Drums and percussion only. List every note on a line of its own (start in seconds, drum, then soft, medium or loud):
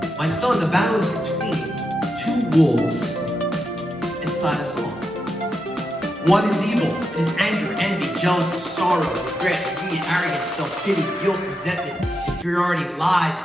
0.03 kick loud
0.03 snare medium
0.03 closed hi-hat medium
0.03 cabasa soft
0.16 closed hi-hat soft
0.16 cabasa soft
0.28 open hi-hat loud
0.28 cabasa medium
0.41 closed hi-hat soft
0.41 cabasa soft
0.53 kick loud
0.53 snare medium
0.53 closed hi-hat medium
0.53 cabasa soft
0.66 closed hi-hat soft
0.66 cabasa soft
0.78 open hi-hat loud
0.78 cabasa medium
0.91 closed hi-hat soft
0.91 cabasa soft
1.03 kick loud
1.03 snare medium
1.03 closed hi-hat medium
1.03 cabasa soft
1.16 closed hi-hat soft
1.16 cabasa soft
1.28 open hi-hat loud
1.28 cabasa medium
1.41 closed hi-hat soft
1.41 cabasa soft
1.53 kick loud
1.53 snare medium
1.53 closed hi-hat medium
1.53 cabasa soft
1.66 closed hi-hat soft
1.66 cabasa soft
1.78 open hi-hat loud
1.78 cabasa medium
1.91 closed hi-hat soft
1.91 cabasa soft
2.03 kick loud
2.03 snare medium
2.03 closed hi-hat medium
2.03 cabasa soft
2.16 closed hi-hat soft
2.16 cabasa soft
2.28 open hi-hat loud
2.28 cabasa medium
2.41 closed hi-hat soft
2.41 cabasa soft
2.53 kick loud
2.53 snare medium
2.53 closed hi-hat medium
2.53 cabasa soft
2.66 closed hi-hat soft
2.66 cabasa soft
2.78 open hi-hat loud
2.78 cabasa medium
2.91 open hi-hat medium
2.91 cabasa soft
3.03 kick loud
3.03 snare medium
3.03 closed hi-hat medium
3.03 cabasa soft
3.16 closed hi-hat soft
3.16 cabasa soft
3.28 open hi-hat loud
3.28 cabasa medium
3.41 closed hi-hat soft
3.41 cabasa soft
3.53 kick loud
3.53 snare medium
3.53 closed hi-hat medium
3.53 cabasa soft
3.66 closed hi-hat soft
3.66 cabasa soft
3.78 open hi-hat loud
3.78 cabasa medium
3.91 closed hi-hat soft
3.91 cabasa soft
4.03 kick loud
4.03 snare medium
4.03 closed hi-hat medium
4.03 cabasa soft
4.16 closed hi-hat soft
4.16 cabasa soft
4.28 snare medium
4.28 open hi-hat loud
4.28 cabasa medium
4.41 closed hi-hat soft
4.41 cabasa soft
4.53 kick loud
4.53 snare medium
4.53 closed hi-hat medium
4.53 cabasa soft
4.66 closed hi-hat soft
4.66 cabasa soft
4.78 snare medium
4.78 open hi-hat loud
4.78 cabasa medium
4.91 closed hi-hat soft
4.91 cabasa soft
5.03 kick loud
5.03 snare medium
5.03 closed hi-hat medium
5.03 cabasa soft
5.16 closed hi-hat soft
5.16 cabasa soft
5.28 snare medium
5.28 open hi-hat loud
5.28 cabasa medium
5.41 closed hi-hat soft
5.41 cabasa soft
5.53 kick loud
5.53 snare medium
5.53 closed hi-hat medium
5.53 cabasa soft
5.66 closed hi-hat soft
5.66 cabasa soft
5.78 snare medium
5.78 open hi-hat loud
5.78 cabasa medium
5.91 closed hi-hat soft
5.91 cabasa soft
6.03 kick loud
6.03 snare medium
6.03 closed hi-hat medium
6.03 cabasa soft
6.16 closed hi-hat soft
6.16 cabasa soft
6.28 snare medium
6.28 open hi-hat loud
6.28 cabasa medium
6.41 closed hi-hat soft
6.41 cabasa soft
6.53 kick loud
6.53 snare medium
6.53 closed hi-hat medium
6.53 cabasa soft
6.66 closed hi-hat soft
6.66 cabasa soft
6.78 snare medium
6.78 open hi-hat loud
6.78 cabasa medium
6.91 closed hi-hat soft
6.91 cabasa soft
7.03 kick loud
7.03 snare medium
7.03 closed hi-hat medium
7.03 cabasa soft
7.16 closed hi-hat soft
7.16 cabasa soft
7.28 snare medium
7.28 open hi-hat loud
7.28 cabasa medium
7.41 closed hi-hat soft
7.41 cabasa soft
7.53 kick loud
7.53 snare medium
7.53 closed hi-hat medium
7.53 cabasa soft
7.66 closed hi-hat soft
7.66 cabasa soft
7.78 snare medium
7.78 open hi-hat loud
7.78 cabasa medium
7.91 closed hi-hat soft
7.91 cabasa soft
8.03 kick loud
8.03 snare loud
8.03 closed hi-hat medium
8.03 cabasa soft
8.16 snare medium
8.16 closed hi-hat soft
8.16 cabasa soft
8.28 snare medium
8.28 open hi-hat loud
8.28 cabasa medium
8.41 snare medium
8.41 closed hi-hat soft
8.41 cabasa soft
8.53 kick loud
8.53 snare medium
8.53 closed hi-hat medium
8.53 cabasa soft
8.66 snare medium
8.66 closed hi-hat soft
8.66 cabasa soft
8.78 snare medium
8.78 open hi-hat loud
8.78 cabasa medium
8.91 snare medium
8.91 closed hi-hat soft
8.91 cabasa soft
9.03 kick loud
9.03 snare medium
9.03 closed hi-hat medium
9.03 cabasa soft
9.16 snare medium
9.16 closed hi-hat soft
9.16 cabasa soft
9.28 snare loud
9.28 open hi-hat loud
9.28 cabasa medium
9.41 snare medium
9.41 closed hi-hat soft
9.41 cabasa soft
9.53 kick loud
9.53 snare loud
9.53 closed hi-hat medium
9.53 cabasa soft
9.66 snare medium
9.66 closed hi-hat soft
9.66 cabasa soft
9.78 snare loud
9.78 open hi-hat loud
9.78 cabasa medium
9.91 snare medium
9.91 closed hi-hat soft
9.91 cabasa soft
10.03 kick loud
10.03 snare loud
10.03 closed hi-hat medium
10.03 cabasa soft
10.09 snare medium
10.16 snare medium
10.16 closed hi-hat soft
10.16 cabasa soft
10.22 snare medium
10.28 snare loud
10.28 open hi-hat loud
10.28 cabasa medium
10.34 snare medium
10.41 snare medium
10.41 closed hi-hat soft
10.41 cabasa soft
10.47 snare medium
10.53 kick loud
10.53 snare loud
10.53 closed hi-hat medium
10.53 cabasa soft
10.59 snare medium
10.66 snare medium
10.66 closed hi-hat soft
10.66 cabasa soft
10.72 snare medium
10.78 snare loud
10.78 open hi-hat loud
10.78 cabasa medium
10.84 snare medium
10.91 snare medium
10.91 open hi-hat medium
10.91 cabasa soft
10.97 snare medium
11.78 high tom medium
11.91 mid tom medium
12.03 kick loud
12.03 closed hi-hat medium
12.03 crash loud
12.03 cabasa medium
12.16 closed hi-hat soft
12.16 cabasa soft
12.28 open hi-hat loud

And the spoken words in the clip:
My son, the battle is between two wolves inside us all. One is evil. It is anger, envy, jealousy, sorrow, regret, greed, arrogance, self pity, guilt, resentment, inferiority, lies,